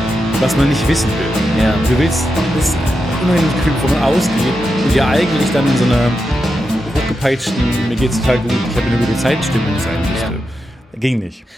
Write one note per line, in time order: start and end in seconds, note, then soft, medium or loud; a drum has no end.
0.00 0.31 A2 medium
0.00 0.34 E3 medium
0.00 0.35 A3 loud
0.08 0.33 A1 medium
0.08 shaker medium
0.33 0.58 A1 medium
0.33 1.32 A2 loud
0.33 1.11 E3 medium
0.33 1.06 A3 loud
0.33 snare loud
0.33 open hi-hat medium
0.33 shaker loud
0.59 0.83 A1 loud
0.59 kick medium
0.59 shaker medium
0.84 1.09 E1 medium
0.84 kick loud
0.84 open hi-hat medium
0.84 shaker loud
1.07 1.34 E3 medium
1.07 1.36 A3 medium
1.07 shaker medium
1.11 1.34 A1 loud
1.34 1.84 D2 medium
1.34 1.84 A2 medium
1.34 1.63 E3 medium
1.34 1.58 A3 medium
1.34 snare loud
1.34 open hi-hat medium
1.34 shaker loud
1.59 1.83 A3 medium
1.59 kick medium
1.59 shaker medium
1.63 1.88 E3 medium
1.85 2.10 E1 medium
1.85 2.34 E2 medium
1.85 2.35 B2 loud
1.85 2.38 E3 medium
1.85 kick loud
1.85 open hi-hat medium
1.85 shaker loud
2.09 2.36 E1 medium
2.09 shaker medium
2.35 2.61 B1 loud
2.35 3.34 E2 medium
2.35 3.12 B2 medium
2.35 3.08 E3 loud
2.35 snare loud
2.35 open hi-hat medium
2.35 shaker loud
2.61 2.86 E1 medium
2.61 kick medium
2.61 shaker medium
2.86 3.11 G1 medium
2.86 kick loud
2.86 open hi-hat medium
2.86 shaker loud
3.09 3.38 E3 medium
3.09 shaker medium
3.13 3.37 B1 loud
3.13 3.36 B2 medium
3.35 3.86 B1 medium
3.35 3.86 E2 medium
3.35 3.62 B2 medium
3.35 3.59 E3 medium
3.35 snare loud
3.35 open hi-hat medium
3.35 shaker medium
3.59 3.87 E3 medium
3.59 kick medium
3.59 shaker medium
3.63 3.86 B2 medium
3.86 4.13 A1 medium
3.86 4.36 A2 loud
3.86 4.37 E3 loud
3.86 4.40 A3 loud
3.86 kick loud
3.86 snare medium
3.86 shaker loud
4.13 4.39 A1 medium
4.13 snare medium
4.13 shaker medium
4.27 snare medium
4.37 4.64 A1 loud
4.37 5.39 A2 medium
4.37 5.18 E3 loud
4.37 5.15 A3 loud
4.37 snare medium
4.37 shaker loud
4.63 4.89 A1 medium
4.63 snare medium
4.63 shaker medium
4.77 snare medium
4.89 5.14 E1 medium
4.89 kick loud
4.89 snare medium
4.89 shaker loud
5.14 5.40 A1 medium
5.14 5.43 A3 medium
5.14 snare loud
5.14 shaker medium
5.19 5.41 E3 medium
5.27 snare medium
5.40 5.90 A1 medium
5.40 5.91 A2 medium
5.40 5.67 E3 medium
5.40 snare loud
5.40 shaker medium
5.45 5.64 A3 medium
5.65 5.92 E3 medium
5.65 5.91 A3 medium
5.65 snare loud
5.65 shaker medium
5.80 snare loud
5.92 6.29 A1 medium
5.92 6.28 A2 medium
5.92 6.30 A3 loud
5.92 kick loud
5.92 ride medium
5.92 shaker medium
6.18 ride medium
6.18 shaker medium
6.28 6.55 D2 loud
6.28 6.55 D3 loud
6.28 6.56 D4 loud
6.28 kick loud
6.28 snare soft
6.44 snare loud
6.44 ride medium
6.44 shaker medium
6.56 6.68 A1 medium
6.56 6.67 A2 medium
6.69 6.93 A1 medium
6.69 6.90 A2 medium
6.69 ride medium
6.69 shaker medium
6.95 7.08 A1 medium
6.95 7.06 A2 medium
6.95 7.08 A3 loud
6.95 kick loud
6.95 ride loud
6.95 shaker medium
7.07 muted distorted electric guitar stroke medium
7.07 muted picked electric bass stroke soft
7.21 ride medium
7.21 shaker medium
7.46 snare loud
7.46 ride medium
7.46 shaker medium
7.58 7.84 G2 loud
7.58 7.84 G3 medium
7.58 7.85 G4 medium
7.58 kick loud
7.72 ride medium
7.72 shaker medium
7.86 muted distorted electric guitar stroke medium
7.86 muted picked electric bass stroke soft
7.97 8.11 A1 medium
7.97 8.12 A2 medium
7.97 kick medium
7.97 ride medium
7.97 shaker medium
8.11 8.23 A1 medium
8.11 8.25 A2 medium
8.24 8.36 A2 medium
8.24 8.36 A3 medium
8.24 8.36 A4 medium
8.24 kick loud
8.24 ride medium
8.24 shaker medium
8.38 muted distorted electric guitar stroke medium
8.38 muted picked electric bass stroke soft
8.48 8.62 G2 medium
8.48 8.62 G3 medium
8.48 8.63 G4 loud
8.48 snare loud
8.48 ride medium
8.48 shaker medium
8.63 8.75 A1 medium
8.63 8.76 A2 medium
8.74 9.24 C2 medium
8.74 9.27 C3 medium
8.74 9.27 C4 loud
8.74 kick loud
8.74 ride medium
8.74 shaker medium
9.01 snare medium
9.01 shaker medium
9.27 9.40 A1 medium
9.27 9.39 A2 medium
9.27 9.40 A3 loud
9.27 high tom medium
9.27 shaker medium
9.40 9.53 C2 medium
9.40 9.52 C3 medium
9.40 9.52 C4 medium
9.40 high tom medium
9.52 9.66 A1 medium
9.52 9.65 A2 medium
9.52 9.65 A3 loud
9.52 mid tom medium
9.52 shaker medium
9.66 9.79 D2 medium
9.66 9.78 D3 medium
9.66 9.79 D4 loud
9.78 10.04 E2 medium
9.78 10.04 E3 medium
9.78 10.05 E4 medium
9.78 floor tom medium
9.78 shaker medium
9.91 floor tom medium
10.04 10.29 A1 medium
10.04 10.25 A2 medium
10.04 10.26 E3 medium
10.04 10.26 A3 loud
10.04 kick medium
10.04 crash medium
10.04 shaker medium